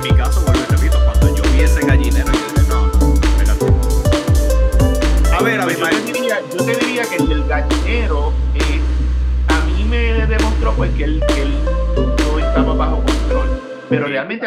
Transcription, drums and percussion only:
0.03 closed hi-hat medium
0.10 kick loud
0.25 closed hi-hat medium
0.32 open hi-hat medium
0.47 kick medium
0.47 closed hi-hat medium
0.55 snare loud
0.70 kick loud
0.70 closed hi-hat medium
0.77 open hi-hat loud
0.92 closed hi-hat medium
1.14 closed hi-hat soft
1.22 kick loud
1.22 open hi-hat loud
1.37 closed hi-hat medium
1.44 snare loud
1.59 closed hi-hat soft
1.67 cross-stick soft
1.67 open hi-hat loud
1.82 closed hi-hat medium
1.89 kick loud
2.04 closed hi-hat medium
2.11 open hi-hat medium
2.26 closed hi-hat medium
2.34 snare loud
2.49 closed hi-hat medium
2.56 kick loud
2.56 open hi-hat loud
2.71 closed hi-hat medium
2.93 closed hi-hat soft
3.01 open hi-hat loud
3.16 closed hi-hat medium
3.23 snare loud
3.38 closed hi-hat soft
3.46 cross-stick soft
3.46 open hi-hat loud
3.60 closed hi-hat medium
3.68 kick loud
3.83 closed hi-hat medium
3.90 open hi-hat loud
4.05 kick medium
4.05 closed hi-hat medium
4.13 snare loud
4.28 kick medium
4.28 closed hi-hat medium
4.35 open hi-hat loud
4.50 closed hi-hat medium
4.72 closed hi-hat soft
4.80 kick loud
4.80 open hi-hat loud
4.95 closed hi-hat medium
5.02 snare loud
5.17 closed hi-hat soft
5.25 cross-stick soft
5.25 open hi-hat loud
5.39 closed hi-hat medium
5.62 closed hi-hat medium
5.69 open hi-hat loud
5.84 closed hi-hat medium
5.92 snare loud
6.07 closed hi-hat medium
6.14 cross-stick soft
6.14 open hi-hat loud
6.29 closed hi-hat medium
6.51 closed hi-hat soft
6.59 open hi-hat loud
6.74 closed hi-hat medium
6.81 snare loud
6.96 closed hi-hat soft
7.04 cross-stick soft
7.04 open hi-hat loud
7.19 closed hi-hat medium
7.71 snare loud
8.60 snare loud
9.50 snare loud
10.39 snare loud
11.29 snare loud
12.18 snare loud
13.08 snare loud

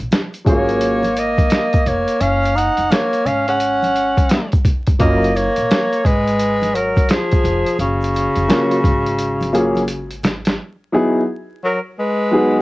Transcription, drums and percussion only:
0.00 shaker soft
0.11 snare loud
0.11 closed hi-hat medium
0.11 high conga soft
0.11 shaker medium
0.34 closed hi-hat soft
0.34 shaker soft
0.46 kick medium
0.46 closed hi-hat medium
0.46 low conga medium
0.46 shaker soft
0.69 closed hi-hat soft
0.69 shaker soft
0.81 closed hi-hat medium
0.81 shaker medium
1.03 closed hi-hat soft
1.03 high conga medium
1.03 shaker soft
1.16 closed hi-hat medium
1.16 shaker soft
1.38 kick medium
1.38 closed hi-hat soft
1.38 high conga medium
1.38 shaker soft
1.50 snare loud
1.50 closed hi-hat medium
1.50 shaker medium
1.73 kick medium
1.73 closed hi-hat soft
1.73 shaker soft
1.86 closed hi-hat medium
1.86 low conga medium
1.86 shaker soft
2.08 closed hi-hat medium
2.08 shaker soft
2.20 closed hi-hat medium
2.20 shaker medium
2.43 closed hi-hat soft
2.43 shaker soft
2.56 closed hi-hat medium
2.56 shaker soft
2.77 closed hi-hat medium
2.77 shaker soft
2.90 snare loud
2.90 closed hi-hat medium
2.90 high conga soft
2.90 shaker medium
3.13 closed hi-hat soft
3.13 shaker soft
3.26 closed hi-hat medium
3.26 low conga medium
3.26 shaker soft
3.48 closed hi-hat soft
3.48 shaker soft
3.60 closed hi-hat medium
3.60 shaker medium
3.82 closed hi-hat soft
3.82 high conga medium
3.82 shaker soft
3.95 closed hi-hat medium
3.95 shaker soft
4.17 kick medium
4.17 closed hi-hat medium
4.17 high conga medium
4.17 shaker soft
4.29 snare loud
4.29 closed hi-hat medium
4.29 shaker medium
4.52 kick medium
4.52 closed hi-hat soft
4.52 shaker soft
4.65 kick medium
4.65 closed hi-hat medium
4.65 low conga medium
4.65 shaker soft
4.87 kick medium
4.87 closed hi-hat medium
4.87 shaker soft
5.00 kick loud
5.00 closed hi-hat medium
5.00 shaker medium
5.23 closed hi-hat soft
5.23 shaker soft
5.35 closed hi-hat medium
5.35 shaker soft
5.56 closed hi-hat medium
5.56 shaker soft
5.70 snare loud
5.70 closed hi-hat medium
5.70 high conga soft
5.70 shaker medium
5.92 closed hi-hat soft
5.92 shaker soft
6.05 kick medium
6.05 closed hi-hat medium
6.05 low conga medium
6.05 shaker soft
6.28 closed hi-hat soft
6.28 shaker soft
6.39 closed hi-hat medium
6.39 shaker medium
6.62 closed hi-hat soft
6.62 high conga medium
6.62 shaker soft
6.74 closed hi-hat medium
6.74 shaker soft
6.96 kick medium
6.96 closed hi-hat medium
6.96 high conga medium
6.96 shaker soft
7.09 snare loud
7.09 closed hi-hat medium
7.09 shaker medium
7.31 kick medium
7.31 closed hi-hat soft
7.31 shaker soft
7.44 closed hi-hat medium
7.44 low conga medium
7.44 shaker soft
7.66 closed hi-hat medium
7.66 shaker soft
7.79 closed hi-hat medium
7.79 shaker medium
8.01 closed hi-hat soft
8.01 shaker soft
8.14 closed hi-hat medium
8.14 shaker soft
8.35 closed hi-hat medium
8.35 shaker soft
8.49 snare loud
8.49 closed hi-hat medium
8.49 high conga soft
8.49 shaker medium
8.71 closed hi-hat soft
8.71 shaker soft
8.84 kick medium
8.84 closed hi-hat medium
8.84 low conga medium
8.84 shaker soft
9.06 closed hi-hat soft
9.06 shaker soft
9.19 closed hi-hat medium
9.19 shaker medium
9.41 closed hi-hat soft
9.41 high conga medium
9.41 shaker soft
9.53 closed hi-hat medium
9.53 shaker soft
9.75 closed hi-hat soft
9.75 high conga medium
9.75 shaker soft
9.88 closed hi-hat medium
9.88 shaker medium
10.10 closed hi-hat soft
10.10 shaker soft
10.23 snare loud
10.23 closed hi-hat medium
10.23 low conga medium
10.23 shaker soft
10.45 snare medium
10.45 closed hi-hat medium
10.45 shaker soft

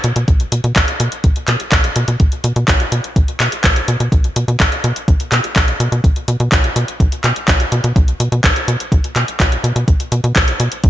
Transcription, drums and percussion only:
0.04 closed hi-hat medium
0.16 closed hi-hat soft
0.28 kick loud
0.28 closed hi-hat medium
0.40 closed hi-hat soft
0.52 closed hi-hat medium
0.64 closed hi-hat soft
0.76 kick loud
0.76 clap loud
0.76 closed hi-hat medium
0.88 closed hi-hat soft
1.00 closed hi-hat medium
1.12 closed hi-hat soft
1.24 kick loud
1.24 closed hi-hat medium
1.36 closed hi-hat soft
1.48 clap medium
1.48 closed hi-hat medium
1.60 closed hi-hat soft
1.72 kick loud
1.72 clap loud
1.72 closed hi-hat medium
1.84 closed hi-hat soft
1.96 closed hi-hat medium
2.08 closed hi-hat soft
2.20 kick loud
2.20 closed hi-hat medium
2.32 closed hi-hat soft
2.44 closed hi-hat medium
2.56 closed hi-hat soft
2.68 kick loud
2.68 clap loud
2.68 closed hi-hat medium
2.80 closed hi-hat soft
2.92 closed hi-hat medium
3.04 closed hi-hat soft
3.16 kick loud
3.16 closed hi-hat medium
3.28 closed hi-hat soft
3.40 clap medium
3.40 closed hi-hat medium
3.52 closed hi-hat soft
3.64 kick loud
3.64 clap loud
3.64 closed hi-hat medium
3.76 closed hi-hat soft
3.88 closed hi-hat medium
4.00 closed hi-hat soft
4.12 kick loud
4.12 closed hi-hat medium
4.24 closed hi-hat soft
4.36 closed hi-hat medium
4.48 closed hi-hat soft
4.60 kick loud
4.60 clap loud
4.60 closed hi-hat medium
4.72 closed hi-hat soft
4.84 closed hi-hat medium
4.96 closed hi-hat soft
5.08 kick loud
5.08 closed hi-hat medium
5.20 closed hi-hat soft
5.32 clap medium
5.32 closed hi-hat medium
5.44 closed hi-hat soft
5.56 kick loud
5.56 clap loud
5.56 closed hi-hat medium
5.68 closed hi-hat soft
5.80 closed hi-hat medium
5.92 closed hi-hat soft
6.04 kick loud
6.04 closed hi-hat medium
6.16 closed hi-hat soft
6.28 closed hi-hat medium
6.40 closed hi-hat soft
6.52 kick loud
6.52 clap loud
6.52 closed hi-hat medium
6.64 closed hi-hat soft
6.76 closed hi-hat medium
6.88 closed hi-hat soft
7.00 kick loud
7.00 closed hi-hat medium
7.12 closed hi-hat soft
7.24 clap medium
7.24 closed hi-hat medium
7.36 closed hi-hat soft
7.48 kick loud
7.48 clap loud
7.48 closed hi-hat medium
7.60 closed hi-hat soft
7.72 closed hi-hat medium
7.84 closed hi-hat soft
7.96 kick loud
7.96 closed hi-hat medium
8.08 closed hi-hat soft
8.20 closed hi-hat medium
8.32 closed hi-hat soft
8.44 kick loud
8.44 clap loud
8.44 closed hi-hat medium
8.56 closed hi-hat soft
8.68 closed hi-hat medium
8.80 closed hi-hat soft
8.92 kick loud
8.92 closed hi-hat medium
9.04 closed hi-hat soft
9.16 clap medium
9.16 closed hi-hat medium
9.28 closed hi-hat soft
9.40 kick medium
9.40 clap loud
9.40 closed hi-hat medium
9.52 closed hi-hat soft
9.64 closed hi-hat medium
9.76 closed hi-hat soft
9.88 kick loud
9.88 closed hi-hat medium
10.00 closed hi-hat soft
10.12 closed hi-hat medium
10.24 closed hi-hat soft
10.36 kick loud
10.36 clap loud
10.36 closed hi-hat medium
10.48 closed hi-hat soft
10.60 closed hi-hat medium
10.72 closed hi-hat soft
10.84 kick loud
10.84 closed hi-hat medium

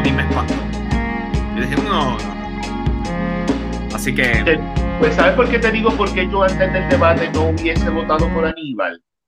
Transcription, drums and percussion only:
0.05 snare loud
0.05 closed hi-hat medium
0.30 snare soft
0.48 snare medium
0.48 closed hi-hat medium
0.73 closed hi-hat soft
0.91 kick loud
0.91 closed hi-hat medium
1.34 kick loud
1.34 closed hi-hat medium
1.77 snare loud
1.77 closed hi-hat medium
2.01 closed hi-hat soft
2.19 closed hi-hat medium
2.63 closed hi-hat medium
2.86 kick medium
3.05 closed hi-hat medium
3.48 snare loud
3.48 closed hi-hat medium
3.73 closed hi-hat soft
3.90 closed hi-hat medium
4.33 kick loud
4.33 closed hi-hat medium
4.76 kick loud
4.76 closed hi-hat medium
5.01 snare medium
5.19 snare loud
5.19 closed hi-hat medium
5.44 snare soft
5.62 closed hi-hat medium
5.88 snare medium
6.06 closed hi-hat medium
6.48 closed hi-hat medium
6.91 snare loud
6.91 closed hi-hat medium
7.16 snare soft
7.34 snare soft
7.34 closed hi-hat medium
7.58 closed hi-hat soft
7.76 kick loud
7.76 closed hi-hat medium
8.19 kick medium
8.19 closed hi-hat medium

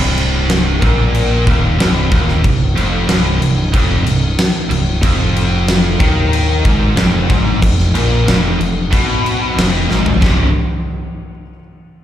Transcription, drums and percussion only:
0.17 crash medium
0.49 snare loud
0.49 crash medium
0.82 kick loud
0.82 crash medium
1.15 crash medium
1.47 kick loud
1.47 crash medium
1.80 snare loud
1.80 crash medium
2.11 kick loud
2.11 crash medium
2.28 snare soft
2.44 kick medium
2.44 crash medium
2.77 crash medium
3.09 snare loud
3.09 crash medium
3.42 crash medium
3.74 kick loud
3.74 crash medium
4.07 crash medium
4.38 snare loud
4.38 crash loud
4.71 crash medium
5.03 kick loud
5.03 crash medium
5.36 crash medium
5.68 snare loud
5.68 crash medium
6.00 kick loud
6.00 crash medium
6.33 crash medium
6.65 kick loud
6.65 crash medium
6.97 snare loud
6.97 crash medium
7.30 kick loud
7.30 crash medium
7.62 kick loud
7.62 crash medium
7.79 snare soft
7.95 crash medium
8.28 snare loud
8.28 crash medium
8.61 crash medium
8.93 kick loud
8.93 crash medium
9.26 crash medium
9.58 snare loud
9.58 crash loud
9.91 snare medium
10.06 floor tom loud
10.22 kick loud
10.22 snare loud
10.22 china medium

